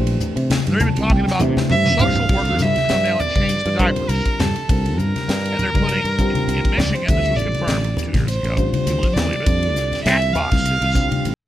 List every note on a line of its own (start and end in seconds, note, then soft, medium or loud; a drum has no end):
0.00 0.16 A#1 medium
0.00 0.95 E3 medium
0.00 0.96 A3 medium
0.00 0.96 D4 medium
0.00 0.96 G4 medium
0.00 0.96 C5 medium
0.07 ride medium
0.20 hi-hat pedal medium
0.20 low conga medium
0.36 0.48 C3 medium
0.36 ride medium
0.50 snare loud
0.50 ride medium
0.50 high conga medium
0.67 0.79 G2 medium
0.67 ride medium
0.80 1.08 A5 medium
0.80 muted fretless electric bass stroke soft
0.80 hi-hat pedal medium
0.80 high conga medium
0.80 low conga medium
0.96 1.23 C2 medium
0.96 ride medium
1.10 1.38 G5 medium
1.10 kick medium
1.10 high tom medium
1.27 snare soft
1.27 high conga medium
1.38 1.55 C3 medium
1.38 1.92 E3 medium
1.38 1.92 A3 medium
1.38 1.92 D4 medium
1.38 1.92 G4 medium
1.38 1.68 C5 medium
1.38 1.68 E5 medium
1.38 hi-hat pedal medium
1.38 mid tom medium
1.38 low conga medium
1.57 muted fretless electric bass stroke soft
1.57 snare medium
1.57 high conga medium
1.70 1.99 G2 medium
1.70 1.99 C5 medium
1.70 2.02 E5 loud
1.70 mid tom medium
1.86 mid tom medium
1.99 2.25 C2 medium
1.99 2.26 E3 medium
1.99 2.26 A3 medium
1.99 2.26 D4 medium
1.99 2.26 G4 medium
1.99 2.27 C5 medium
1.99 2.63 F5 medium
1.99 floor tom medium
1.99 hi-hat pedal medium
1.99 low conga medium
2.16 floor tom medium
2.28 2.60 C2 medium
2.28 3.34 D3 medium
2.28 3.34 G3 soft
2.28 3.34 C4 soft
2.28 3.34 F4 medium
2.28 3.35 A4 medium
2.28 kick loud
2.28 crash medium
2.45 ride soft
2.59 2.74 G2 medium
2.59 3.22 E5 loud
2.59 snare soft
2.59 hi-hat pedal medium
2.59 high conga medium
2.76 snare soft
2.76 ride soft
2.76 high conga medium
2.89 3.16 G2 medium
2.89 snare medium
2.89 hi-hat pedal medium
2.89 ride medium
3.05 ride medium
3.19 3.81 D5 loud
3.19 hi-hat pedal medium
3.19 low conga medium
3.35 3.62 G2 medium
3.35 kick medium
3.35 ride medium
3.35 high conga medium
3.49 hi-hat pedal medium
3.49 ride medium
3.65 3.91 G2 medium
3.65 ride medium
3.79 4.58 D3 medium
3.79 4.58 G3 medium
3.79 4.58 C4 medium
3.79 4.59 F4 medium
3.79 4.59 A#4 medium
3.79 4.11 C5 medium
3.79 kick medium
3.79 hi-hat pedal medium
3.96 ride medium
3.96 high conga medium
4.09 4.23 C2 medium
4.09 4.41 A#4 medium
4.09 hi-hat pedal medium
4.09 ride medium
4.25 muted fretless electric bass stroke soft
4.25 kick medium
4.25 ride medium
4.39 4.53 G2 medium
4.39 4.99 A4 medium
4.39 snare loud
4.39 hi-hat pedal medium
4.39 high conga soft
4.39 low conga medium
4.56 ride medium
4.68 4.98 C2 medium
4.68 5.73 D3 soft
4.68 5.74 G3 medium
4.68 5.74 C4 soft
4.68 5.74 F4 soft
4.68 5.74 A#4 medium
4.68 kick loud
4.68 hi-hat pedal medium
4.68 ride medium
4.86 ride medium
4.98 5.13 G2 loud
4.98 6.79 A#4 medium
4.98 hi-hat pedal medium
4.98 high conga medium
5.16 snare soft
5.16 ride medium
5.16 high conga medium
5.28 5.54 G2 medium
5.28 snare medium
5.28 hi-hat pedal medium
5.28 ride medium
5.45 ride medium
5.59 hi-hat pedal medium
5.59 low conga medium
5.74 6.01 G2 medium
5.74 kick medium
5.74 ride medium
5.74 high conga medium
5.89 hi-hat pedal medium
5.89 ride medium
6.04 6.30 G2 medium
6.04 ride medium
6.18 6.97 D3 medium
6.18 6.97 G3 medium
6.18 6.97 C4 medium
6.18 6.98 F4 medium
6.18 6.98 G4 medium
6.18 kick medium
6.18 hi-hat pedal medium
6.35 ride medium
6.35 high conga medium
6.48 6.62 C2 medium
6.48 hi-hat pedal medium
6.48 ride medium
6.65 kick medium
6.65 ride medium
6.78 6.92 C#2 medium
6.78 6.96 D5 medium
6.78 snare loud
6.78 hi-hat pedal medium
6.78 high conga medium
6.78 low conga medium
6.94 7.06 C5 medium
6.94 ride medium
7.06 7.37 D2 medium
7.06 8.12 D3 medium
7.06 8.13 G3 medium
7.06 8.13 C4 medium
7.06 8.13 F4 soft
7.06 8.13 A4 medium
7.06 7.38 E5 medium
7.06 kick loud
7.06 hi-hat pedal medium
7.06 ride medium
7.26 ride soft
7.36 7.52 A1 medium
7.36 7.97 D5 medium
7.36 hi-hat pedal medium
7.36 high conga medium
7.54 ride soft
7.54 high conga medium
7.67 7.93 A1 medium
7.67 snare medium
7.67 hi-hat pedal medium
7.67 ride medium
7.84 ride soft
7.97 hi-hat pedal medium
7.97 low conga medium
8.13 8.40 A1 medium
8.13 kick medium
8.13 snare soft
8.13 ride medium
8.13 high conga medium
8.27 8.70 C5 medium
8.27 hi-hat pedal medium
8.27 ride medium
8.43 8.69 A1 medium
8.43 ride medium
8.57 9.36 D3 medium
8.57 9.36 G3 medium
8.57 9.36 C4 medium
8.57 9.36 F4 medium
8.57 9.36 C5 medium
8.57 kick medium
8.57 hi-hat pedal medium
8.72 9.15 C5 medium
8.72 ride medium
8.72 high conga medium
8.86 9.01 D2 medium
8.86 hi-hat pedal medium
8.86 ride medium
9.03 muted fretless electric bass stroke soft
9.03 kick medium
9.03 ride medium
9.14 9.31 E2 medium
9.14 10.03 D5 medium
9.14 snare loud
9.14 hi-hat pedal medium
9.14 high conga medium
9.14 low conga medium
9.33 ride medium
9.46 9.76 F2 medium
9.46 10.51 D3 soft
9.46 10.51 G3 soft
9.46 10.51 C4 medium
9.46 10.52 F4 medium
9.46 10.52 A4 medium
9.46 kick loud
9.46 hi-hat pedal medium
9.46 ride medium
9.63 ride medium
9.76 9.90 C2 medium
9.76 snare soft
9.76 hi-hat pedal medium
9.92 snare soft
9.92 ride medium
9.92 high conga medium
10.04 10.32 C2 medium
10.04 10.35 E5 medium
10.04 snare medium
10.04 hi-hat pedal medium
10.04 ride medium
10.22 ride medium
10.33 11.34 F5 medium
10.33 hi-hat pedal medium
10.33 low conga medium
10.51 10.78 C2 medium
10.51 kick medium
10.51 snare soft
10.51 ride medium
10.51 high conga medium
10.65 hi-hat pedal medium
10.65 ride medium
10.81 11.07 C2 medium
10.81 ride medium
10.94 11.34 D3 medium
10.94 11.34 G3 medium
10.94 11.34 C4 medium
10.94 11.34 F4 medium
10.94 11.34 G4 medium
10.94 kick medium
10.94 hi-hat pedal medium
11.12 ride medium
11.12 high conga medium
11.25 11.34 A1 medium
11.25 hi-hat pedal medium
11.25 ride medium